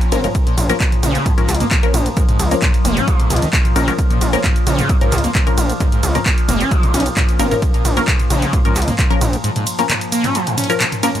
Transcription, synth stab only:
0.12 F3 C#4 A#4
0.24 F3 C#4 A#4
0.69 F3 C#4 A#4
1.38 F3 C#4 A#4
1.83 F3 C#4 A#4
2.51 F3 C#4 A#4
3.76 F3 C#4 A#4
3.88 F3 C#4 A#4
4.33 F3 C#4 A#4
5.01 F3 C#4 A#4
5.47 F3 C#4 A#4
6.15 F3 C#4 A#4
7.39 F3 C#4 A#4
7.51 F3 C#4 A#4
7.97 F3 C#4 A#4
8.65 F3 C#4 A#4
9.10 F3 C#4 A#4
9.79 F3 C#4 A#4
10.70 F3 C#4 A#4
11.03 F3 C#4 A#4

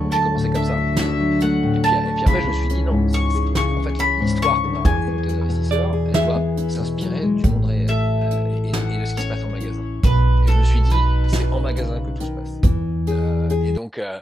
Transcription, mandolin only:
0.12 A5
0.55 E5
0.99 E5
1.42 F#5
1.84 A5
2.28 B5
3.14 C#6
3.57 C#6
4.00 B5
4.42 C#6
4.85 G#5
7.89 E5
8.74 F#5
9.17 C#5
10.04 B4
10.48 A4
10.91 B4

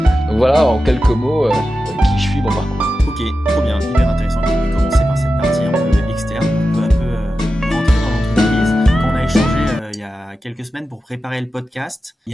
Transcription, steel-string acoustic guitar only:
0.06 D3
0.55 D3 A3 D4 F#4
0.87 D4 F#4
1.05 A2
1.53 D3 A3 D4 F#4
2.02 G2
2.50 D3 G3 B3 G4
2.83 B3 G4
3.00 D3
3.48 D3 G3 B3 G4
3.80 B3 G4
3.97 E2
4.46 E3 G3 B3 E4
4.95 B2
5.44 E3 G3 B3 E4
5.93 A2
6.41 E3 A3 C#4 E4
6.91 E2
7.39 E3 A3 C#4 E4
7.71 C#4 E4
7.88 A2
8.36 D3 A3 D4 E4
8.85 E2
9.35 D3 A3 D4 E4

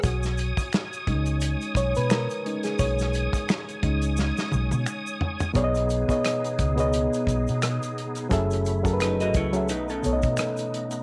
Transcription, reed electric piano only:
0.04 F#4
1.07 G#3 C#4 D#4
1.77 C#5
1.97 B4
2.11 A#4
2.45 G#3 C#4 D#4
2.64 G#4
2.79 C#5
3.83 G#3 C#4 D#4
5.54 B2 B3 G#4 C#5 D5
5.64 D#5
6.08 B2 B3 G#4 C#5 D#5
6.76 B2 B3 G#4 C#5 D#5
8.29 F#3 C#4 G#4 A4 E5
8.83 F#3 C#4 G#4 A4 A#4
8.93 B4
9.53 F#3 C#4 G#4 A4 E5
10.03 B2 B3 C#4 A4 C#5
10.13 D#5

